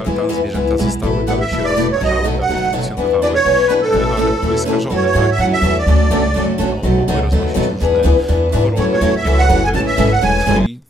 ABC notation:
X:1
M:4/4
L:1/8
Q:"Swing" 1/4=248
K:A
V:1 name="Accordion"
z8 | z2 f e2 d2 c | ^d2 z f3 z2 | z2 d c3 B A- |
A6 z2 | c c2 e f e2 d- | d4- d z3 | z8 |
z8 | c c2 e2 f2 g | a e2 f g3 z |]
V:2 name="Steel-string acoustic guitar"
[E,G,B,EG] z [E,G,B,EG] z [E,G,B,EG] z [E,G,B,EG] z | [A,B,EB] z [A,B,EB] z [A,B,EB] z [A,B,EB] z | [B,,^D,F,B,^DA] z [B,,D,F,B,DA] z [B,,D,F,B,DA] z [B,,D,F,B,DA] z | [E,B,DGB] z [E,B,DGB] z [E,B,DGB] z [E,B,DGB] z |
[A,CEB] z [A,CEB] z [A,CEB] z [A,CEB] z | [F,CEA] z [F,CEA] z [F,CEA] z [F,CEA] z | [D,A,CFA] z [D,A,CFA] z [D,A,CFA] z [D,A,CFA] z | [B,,^D,F,B,^DA] z [B,,D,F,B,DA] z [B,,D,F,B,DA] z [B,,D,F,B,DA] z |
[E,B,DGB] z [E,B,DGB] z [E,B,DGB] z [E,B,DGB] z | [F,CEA] z [F,CEA] z [F,CEA] z [F,CEA] z | [E,G,CEA] z [E,G,CEA] z [E,G,CEA] z [E,G,CEA] z |]
V:3 name="Steel-string acoustic guitar"
[E,G,B,EG] z [E,G,B,EG] z [E,G,B,EG] z [E,G,B,EG] z | [B,,E,A,EA] z [B,,E,A,EA] z [B,,E,A,EA] z [B,,E,A,EA] z | [B,,F,A,^DF] z [B,,F,A,DF] z [B,,F,A,DF] z [B,,F,A,DF] z | [E,B,DG] z [E,B,DG] z [E,B,DG] z [E,B,DG] z |
[B,,E,A,CA] z [B,,E,A,CA] z [B,,E,A,CA] z [B,,E,A,CA] z | [C,E,A,CF] z [C,E,A,CF] z [C,E,A,CF] z [C,E,A,CF] z | [D,F,A,CF] z [D,F,A,CF] z [D,F,A,CF] z [D,F,A,CF] z | [B,,F,A,^DF] z [B,,F,A,DF] z [B,,F,A,DF] z [B,,F,A,DF] z |
[E,B,DG] z [E,B,DG] z [E,B,DG] z [E,B,DG] z | [C,E,A,CF] z [C,E,A,CF] z [C,E,A,CF] z [C,E,A,CF] z | [C,E,A,CG] z [C,E,A,CG] z [C,E,A,CG] z [C,E,A,CG] z |]
V:4 name="Upright bass" clef=bass
E,,4 C,,2 B,,,2 | A,,,4 E,,,4 | B,,,4 F,,,4 | E,,4 B,,,4 |
A,,,4 E,,4 | F,,2 G,,2 F,,2 E,,2 | D,,2 C,,2 F,,,2 A,,,2 | B,,,2 C,,2 ^D,,2 F,,2 |
E,,2 D,, z E,,2 G,,2 | F,,2 E,, z C,,2 F,,,2 | A,,,2 G,,,2 E,,,2 F,,,2 |]